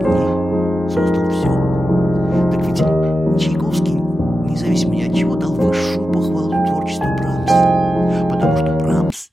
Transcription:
0.05 2.75 F2 medium
0.05 0.51 D#4 medium
0.05 1.38 G#4 medium
0.05 0.92 C5 medium
0.51 0.94 F3 soft
0.51 0.95 G#3 soft
0.51 0.95 D#4 medium
0.96 1.69 F3 soft
0.96 1.69 G#3 soft
0.96 1.69 D#4 soft
0.96 2.29 A#4 medium
1.43 2.76 C2 medium
1.88 2.32 F3 soft
1.88 2.32 G#3 soft
1.88 2.32 D#4 soft
2.32 2.70 F3 medium
2.32 2.70 G#3 soft
2.32 2.71 D#4 medium
2.32 2.80 C5 medium
2.79 5.56 D#2 medium
2.79 4.62 G4 soft
2.79 4.62 A#4 soft
2.79 4.61 D#5 medium
3.26 3.70 F3 soft
3.26 3.71 G3 soft
3.26 3.71 C#4 soft
3.26 3.71 D#4 soft
3.72 4.46 F3 soft
3.72 4.47 G3 soft
3.72 4.46 C#4 soft
3.72 4.47 D#4 soft
4.19 5.56 A#1 medium
4.65 5.11 F3 soft
4.65 5.12 G3 soft
4.65 5.12 C#4 soft
4.65 5.12 D#4 soft
5.13 5.51 F3 soft
5.13 5.51 G3 soft
5.13 5.51 C#4 soft
5.13 5.51 D#4 soft
5.59 8.38 F2 medium
5.59 6.08 D#4 soft
5.59 6.98 G#4 soft
5.59 6.51 C5 medium
6.08 6.54 F3 soft
6.08 6.54 G#3 soft
6.08 6.55 D#4 soft
6.52 7.30 F3 soft
6.52 7.30 G#3 soft
6.52 7.31 D#4 soft
6.52 6.97 G5 medium
7.01 8.38 C2 medium
7.01 7.45 G#5 medium
7.48 7.94 F3 soft
7.48 7.94 G#3 soft
7.48 7.95 D#4 soft
7.48 8.38 C5 medium
7.48 8.38 D#5 medium
7.48 8.44 G5 loud
7.95 8.32 F3 soft
7.95 8.32 G#3 soft
7.95 8.33 D#4 soft
8.41 9.10 D#2 medium
8.41 9.10 A#4 medium
8.41 9.10 C#5 medium
8.41 9.10 F5 medium
8.88 9.10 F3 soft
8.88 9.10 G3 soft
8.88 9.10 C#4 soft
8.88 9.10 D#4 soft

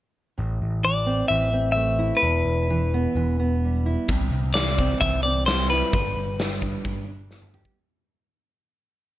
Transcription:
0.38 0.58 A1 medium
0.38 1.53 A2 medium
0.62 1.21 A1 medium
0.84 1.29 E3 medium
0.84 1.28 D5 medium
1.06 1.52 C4 medium
1.28 2.10 A1 medium
1.28 2.70 E3 medium
1.28 1.71 E5 medium
1.53 2.23 C4 medium
1.72 2.23 A3 medium
1.72 2.17 E5 medium
1.99 3.85 E4 medium
2.17 3.55 B4 medium
2.22 2.43 E1 medium
2.22 3.39 E2 medium
2.45 3.05 E1 medium
2.70 3.15 E3 medium
2.94 3.38 B3 medium
3.15 3.95 E1 medium
3.15 4.09 E3 medium
3.40 4.09 B3 medium
3.64 5.48 G3 soft
3.86 4.09 E4 medium
4.08 4.28 C2 medium
4.08 5.25 C3 medium
4.08 kick medium
4.08 open hi-hat soft
4.31 4.91 C2 medium
4.54 5.02 E3 medium
4.54 4.97 D5 medium
4.54 snare medium
4.54 open hi-hat soft
4.79 5.23 C4 medium
4.79 kick medium
5.01 5.80 C2 medium
5.01 5.94 E3 medium
5.01 5.22 E5 medium
5.01 kick medium
5.01 open hi-hat soft
5.23 5.94 C4 medium
5.23 5.46 D5 medium
5.46 6.39 G3 medium
5.46 5.68 C5 medium
5.46 snare medium
5.46 open hi-hat soft
5.70 5.94 E4 medium
5.70 7.50 B4 medium
5.93 6.13 G1 medium
5.93 7.09 G2 medium
5.93 kick medium
5.93 open hi-hat soft
6.16 6.75 G1 medium
6.39 6.84 G3 medium
6.39 snare medium
6.39 open hi-hat soft
6.62 7.07 D4 medium
6.62 kick medium
6.85 7.64 G1 medium
6.85 7.77 G3 medium
6.85 kick medium
6.85 open hi-hat soft
7.08 7.77 D4 soft
7.31 7.78 B3 soft
7.31 snare soft
7.42 mid tom soft
7.54 7.77 G4 medium
7.54 mid tom medium
7.65 kick medium

